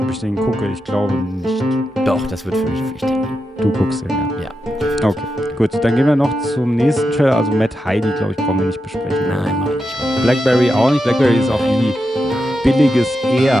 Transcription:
0, 0, Header, 1, 3, 480
1, 0, Start_track
1, 0, Tempo, 714286
1, 838, Time_signature, 4, 2, 24, 8
1, 9132, End_track
2, 0, Start_track
2, 0, Title_t, "Violin"
2, 0, Program_c, 0, 40
2, 6593, Note_on_c, 0, 76, 86
2, 7314, Note_on_c, 0, 74, 82
2, 7325, Note_off_c, 0, 76, 0
2, 7543, Note_on_c, 0, 72, 84
2, 7553, Note_off_c, 0, 74, 0
2, 8032, Note_on_c, 0, 69, 90
2, 8042, Note_off_c, 0, 72, 0
2, 8265, Note_on_c, 0, 70, 88
2, 8275, Note_off_c, 0, 69, 0
2, 8512, Note_on_c, 0, 72, 92
2, 8522, Note_off_c, 0, 70, 0
2, 8989, Note_on_c, 0, 77, 97
2, 8999, Note_off_c, 0, 72, 0
2, 9132, Note_off_c, 0, 77, 0
2, 9132, End_track
3, 0, Start_track
3, 0, Title_t, "Nylon-string guitar"
3, 0, Program_c, 1, 24
3, 11, Note_on_c, 1, 48, 67
3, 72, Note_off_c, 1, 48, 0
3, 248, Note_on_c, 1, 57, 71
3, 345, Note_off_c, 1, 57, 0
3, 355, Note_on_c, 1, 48, 92
3, 484, Note_off_c, 1, 48, 0
3, 593, Note_on_c, 1, 60, 89
3, 723, Note_off_c, 1, 60, 0
3, 732, Note_on_c, 1, 48, 72
3, 792, Note_off_c, 1, 48, 0
3, 970, Note_on_c, 1, 57, 63
3, 1066, Note_off_c, 1, 57, 0
3, 1076, Note_on_c, 1, 48, 90
3, 1205, Note_off_c, 1, 48, 0
3, 1318, Note_on_c, 1, 60, 90
3, 1445, Note_off_c, 1, 60, 0
3, 1449, Note_on_c, 1, 48, 67
3, 1511, Note_off_c, 1, 48, 0
3, 1691, Note_on_c, 1, 57, 73
3, 1786, Note_off_c, 1, 57, 0
3, 1791, Note_on_c, 1, 48, 90
3, 1922, Note_off_c, 1, 48, 0
3, 2031, Note_on_c, 1, 60, 88
3, 2162, Note_off_c, 1, 60, 0
3, 2171, Note_on_c, 1, 48, 71
3, 2232, Note_off_c, 1, 48, 0
3, 2409, Note_on_c, 1, 57, 59
3, 2506, Note_off_c, 1, 57, 0
3, 2515, Note_on_c, 1, 48, 91
3, 2644, Note_off_c, 1, 48, 0
3, 2752, Note_on_c, 1, 62, 96
3, 2882, Note_off_c, 1, 62, 0
3, 2888, Note_on_c, 1, 50, 64
3, 2950, Note_off_c, 1, 50, 0
3, 3131, Note_on_c, 1, 58, 70
3, 3227, Note_off_c, 1, 58, 0
3, 3232, Note_on_c, 1, 50, 96
3, 3362, Note_off_c, 1, 50, 0
3, 3472, Note_on_c, 1, 62, 84
3, 3603, Note_off_c, 1, 62, 0
3, 3612, Note_on_c, 1, 50, 72
3, 3672, Note_off_c, 1, 50, 0
3, 3852, Note_on_c, 1, 58, 69
3, 3947, Note_off_c, 1, 58, 0
3, 3955, Note_on_c, 1, 50, 88
3, 4084, Note_off_c, 1, 50, 0
3, 4195, Note_on_c, 1, 62, 93
3, 4324, Note_off_c, 1, 62, 0
3, 4327, Note_on_c, 1, 50, 62
3, 4390, Note_off_c, 1, 50, 0
3, 4568, Note_on_c, 1, 58, 73
3, 4665, Note_off_c, 1, 58, 0
3, 4680, Note_on_c, 1, 50, 97
3, 4806, Note_off_c, 1, 50, 0
3, 4918, Note_on_c, 1, 62, 94
3, 5046, Note_off_c, 1, 62, 0
3, 5049, Note_on_c, 1, 50, 70
3, 5111, Note_off_c, 1, 50, 0
3, 5290, Note_on_c, 1, 58, 65
3, 5386, Note_off_c, 1, 58, 0
3, 5392, Note_on_c, 1, 50, 90
3, 5522, Note_off_c, 1, 50, 0
3, 5632, Note_on_c, 1, 62, 97
3, 5763, Note_off_c, 1, 62, 0
3, 5768, Note_on_c, 1, 50, 66
3, 5830, Note_off_c, 1, 50, 0
3, 6008, Note_on_c, 1, 58, 69
3, 6105, Note_off_c, 1, 58, 0
3, 6117, Note_on_c, 1, 50, 88
3, 6245, Note_off_c, 1, 50, 0
3, 6358, Note_on_c, 1, 62, 84
3, 6486, Note_off_c, 1, 62, 0
3, 6491, Note_on_c, 1, 50, 70
3, 6552, Note_off_c, 1, 50, 0
3, 6731, Note_on_c, 1, 60, 61
3, 6827, Note_off_c, 1, 60, 0
3, 6831, Note_on_c, 1, 48, 92
3, 6962, Note_off_c, 1, 48, 0
3, 7072, Note_on_c, 1, 60, 94
3, 7202, Note_off_c, 1, 60, 0
3, 7212, Note_on_c, 1, 48, 71
3, 7272, Note_off_c, 1, 48, 0
3, 7449, Note_on_c, 1, 60, 72
3, 7545, Note_off_c, 1, 60, 0
3, 7556, Note_on_c, 1, 48, 102
3, 7684, Note_off_c, 1, 48, 0
3, 7791, Note_on_c, 1, 60, 87
3, 7922, Note_off_c, 1, 60, 0
3, 7924, Note_on_c, 1, 48, 69
3, 7988, Note_off_c, 1, 48, 0
3, 8168, Note_on_c, 1, 60, 69
3, 8265, Note_off_c, 1, 60, 0
3, 8275, Note_on_c, 1, 48, 87
3, 8404, Note_off_c, 1, 48, 0
3, 8514, Note_on_c, 1, 60, 90
3, 8643, Note_off_c, 1, 60, 0
3, 8650, Note_on_c, 1, 48, 67
3, 8712, Note_off_c, 1, 48, 0
3, 8893, Note_on_c, 1, 60, 75
3, 8988, Note_off_c, 1, 60, 0
3, 8993, Note_on_c, 1, 48, 89
3, 9123, Note_off_c, 1, 48, 0
3, 9132, End_track
0, 0, End_of_file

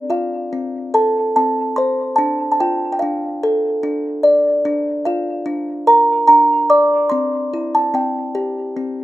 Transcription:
0, 0, Header, 1, 2, 480
1, 0, Start_track
1, 0, Key_signature, -1, "major"
1, 0, Tempo, 836820
1, 1252, Tempo, 824176
1, 1253, Time_signature, 3, 2, 24, 8
1, 5242, End_track
2, 0, Start_track
2, 0, Title_t, "Music box"
2, 0, Program_c, 0, 10
2, 0, Note_on_c, 0, 60, 71
2, 56, Note_on_c, 0, 65, 61
2, 59, Note_on_c, 0, 77, 73
2, 295, Note_off_c, 0, 60, 0
2, 302, Note_on_c, 0, 60, 51
2, 539, Note_on_c, 0, 69, 74
2, 541, Note_on_c, 0, 81, 72
2, 555, Note_off_c, 0, 77, 0
2, 773, Note_off_c, 0, 81, 0
2, 775, Note_off_c, 0, 60, 0
2, 780, Note_on_c, 0, 81, 76
2, 782, Note_on_c, 0, 60, 52
2, 1011, Note_on_c, 0, 84, 78
2, 1017, Note_off_c, 0, 65, 0
2, 1021, Note_on_c, 0, 72, 62
2, 1024, Note_off_c, 0, 81, 0
2, 1238, Note_on_c, 0, 81, 78
2, 1253, Note_on_c, 0, 62, 70
2, 1254, Note_off_c, 0, 69, 0
2, 1255, Note_off_c, 0, 60, 0
2, 1256, Note_off_c, 0, 72, 0
2, 1258, Note_off_c, 0, 84, 0
2, 1439, Note_off_c, 0, 81, 0
2, 1446, Note_on_c, 0, 81, 54
2, 1490, Note_off_c, 0, 81, 0
2, 1497, Note_on_c, 0, 79, 73
2, 1499, Note_on_c, 0, 65, 61
2, 1677, Note_off_c, 0, 79, 0
2, 1684, Note_on_c, 0, 79, 49
2, 1724, Note_on_c, 0, 77, 68
2, 1729, Note_off_c, 0, 79, 0
2, 1734, Note_off_c, 0, 62, 0
2, 1741, Note_on_c, 0, 62, 56
2, 1981, Note_on_c, 0, 69, 78
2, 2206, Note_off_c, 0, 62, 0
2, 2213, Note_on_c, 0, 62, 56
2, 2421, Note_off_c, 0, 77, 0
2, 2446, Note_on_c, 0, 74, 68
2, 2452, Note_off_c, 0, 65, 0
2, 2683, Note_off_c, 0, 62, 0
2, 2686, Note_off_c, 0, 74, 0
2, 2690, Note_on_c, 0, 62, 76
2, 2691, Note_off_c, 0, 69, 0
2, 2924, Note_on_c, 0, 77, 70
2, 2929, Note_on_c, 0, 65, 62
2, 3152, Note_off_c, 0, 62, 0
2, 3159, Note_on_c, 0, 62, 55
2, 3401, Note_on_c, 0, 70, 77
2, 3401, Note_on_c, 0, 82, 74
2, 3415, Note_off_c, 0, 77, 0
2, 3628, Note_off_c, 0, 82, 0
2, 3633, Note_off_c, 0, 62, 0
2, 3635, Note_on_c, 0, 82, 85
2, 3640, Note_on_c, 0, 62, 57
2, 3861, Note_off_c, 0, 82, 0
2, 3881, Note_on_c, 0, 86, 78
2, 3882, Note_on_c, 0, 74, 64
2, 3883, Note_off_c, 0, 65, 0
2, 4113, Note_on_c, 0, 84, 82
2, 4121, Note_off_c, 0, 62, 0
2, 4121, Note_off_c, 0, 70, 0
2, 4123, Note_off_c, 0, 74, 0
2, 4125, Note_on_c, 0, 60, 74
2, 4129, Note_off_c, 0, 86, 0
2, 4369, Note_on_c, 0, 64, 61
2, 4456, Note_off_c, 0, 84, 0
2, 4493, Note_on_c, 0, 81, 73
2, 4597, Note_off_c, 0, 60, 0
2, 4600, Note_off_c, 0, 81, 0
2, 4604, Note_on_c, 0, 60, 57
2, 4609, Note_on_c, 0, 79, 68
2, 4843, Note_on_c, 0, 67, 72
2, 5079, Note_off_c, 0, 60, 0
2, 5086, Note_on_c, 0, 60, 52
2, 5242, Note_off_c, 0, 60, 0
2, 5242, Note_off_c, 0, 64, 0
2, 5242, Note_off_c, 0, 67, 0
2, 5242, Note_off_c, 0, 79, 0
2, 5242, End_track
0, 0, End_of_file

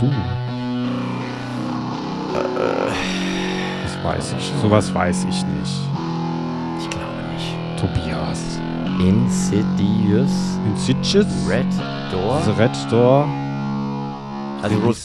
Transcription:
0, 0, Header, 1, 2, 480
1, 0, Start_track
1, 0, Tempo, 730816
1, 66, Time_signature, 4, 2, 24, 8
1, 9771, End_track
2, 0, Start_track
2, 0, Title_t, "Distorted electric guitar"
2, 0, Program_c, 0, 30
2, 73, Note_on_c, 0, 47, 72
2, 317, Note_on_c, 0, 59, 60
2, 552, Note_on_c, 0, 61, 65
2, 784, Note_off_c, 0, 59, 0
2, 792, Note_on_c, 0, 59, 61
2, 1031, Note_on_c, 0, 51, 58
2, 1258, Note_off_c, 0, 61, 0
2, 1266, Note_on_c, 0, 61, 53
2, 1268, Note_off_c, 0, 47, 0
2, 1505, Note_on_c, 0, 66, 68
2, 1736, Note_off_c, 0, 61, 0
2, 1744, Note_on_c, 0, 61, 59
2, 1981, Note_on_c, 0, 42, 79
2, 1983, Note_off_c, 0, 61, 0
2, 1984, Note_off_c, 0, 66, 0
2, 1986, Note_off_c, 0, 51, 0
2, 1987, Note_off_c, 0, 59, 0
2, 1990, Note_on_c, 0, 49, 91
2, 1995, Note_on_c, 0, 54, 91
2, 3884, Note_off_c, 0, 42, 0
2, 3889, Note_off_c, 0, 49, 0
2, 3891, Note_off_c, 0, 54, 0
2, 3897, Note_on_c, 0, 40, 82
2, 3907, Note_on_c, 0, 47, 85
2, 3914, Note_on_c, 0, 52, 95
2, 5803, Note_off_c, 0, 40, 0
2, 5807, Note_off_c, 0, 47, 0
2, 5811, Note_off_c, 0, 52, 0
2, 5812, Note_on_c, 0, 42, 92
2, 5825, Note_on_c, 0, 49, 88
2, 5830, Note_on_c, 0, 54, 99
2, 7723, Note_off_c, 0, 42, 0
2, 7729, Note_off_c, 0, 49, 0
2, 7732, Note_off_c, 0, 54, 0
2, 7738, Note_on_c, 0, 49, 85
2, 7747, Note_on_c, 0, 56, 82
2, 7751, Note_on_c, 0, 61, 100
2, 9649, Note_off_c, 0, 49, 0
2, 9654, Note_off_c, 0, 56, 0
2, 9656, Note_off_c, 0, 61, 0
2, 9660, Note_on_c, 0, 42, 84
2, 9670, Note_on_c, 0, 49, 90
2, 9677, Note_on_c, 0, 54, 98
2, 9771, Note_off_c, 0, 42, 0
2, 9771, Note_off_c, 0, 49, 0
2, 9771, Note_off_c, 0, 54, 0
2, 9771, End_track
0, 0, End_of_file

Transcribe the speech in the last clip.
du. das weiß ich. Sowas weiß ich nicht. Ich glaube nicht. Tobias. Insidious Insidious? Red Door. The Red Door. Also. Rose